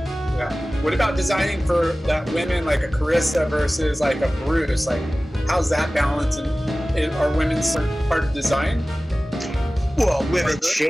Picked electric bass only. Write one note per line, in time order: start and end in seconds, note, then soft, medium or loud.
0.06 0.24 C#2 medium
0.28 0.56 G#1 medium
0.72 0.81 F#1 medium
0.83 0.92 G#1 medium
0.95 1.13 G#1 medium
1.16 1.35 C#3 medium
1.39 1.57 C#2 medium
1.61 1.98 D#2 medium
2.04 2.32 A#1 medium
2.48 2.58 D#2 medium
2.59 2.69 C#2 medium
2.71 2.89 A#1 medium
2.93 3.30 C#2 medium
3.36 3.55 D2 medium
3.59 3.78 D#2 medium
3.81 4.09 A#1 medium
4.24 4.34 D#2 medium
4.37 4.46 C#2 medium
4.47 4.66 A#1 medium
4.68 4.87 D#3 medium
4.91 5.10 D#2 medium
5.12 5.31 G1 medium
5.35 5.54 G#1 medium
5.57 5.85 D#2 medium
6.01 6.10 B1 medium
6.12 6.31 G#1 medium
6.45 6.54 C#2 medium
6.56 6.84 B1 medium
6.90 7.08 C#2 medium
7.12 7.40 C#2 medium
7.45 7.64 B1 medium
7.78 7.87 A1 medium
7.89 7.99 C#2 medium
8.00 8.19 G#1 loud
8.22 8.41 C#3 medium
8.43 8.62 C#2 medium
8.66 9.04 D#2 loud
9.10 9.38 A#1 medium
9.54 9.64 D#2 medium
9.65 9.84 C#2 medium
9.98 10.08 A#1 medium
10.09 10.37 C#2 medium
10.42 10.59 A#1 medium